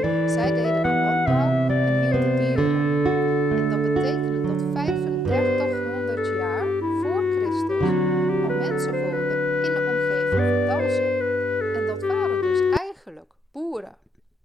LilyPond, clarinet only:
\new Staff \with { instrumentName = "Clarinet" } { \time 6/8 \key g \major \tempo 4. = 47 d''8. e''16 fis''8 e''8 d''8 c''8 | a'2~ a'8 r8 | c''8 b'8 a'8 g'16 e'16 fis'8 e'16 g'16 | fis'8 g'16 b'16 a'16 c''16 b'4. |
d''8 c''8 b'8 a'8 g'8 fis'8 | }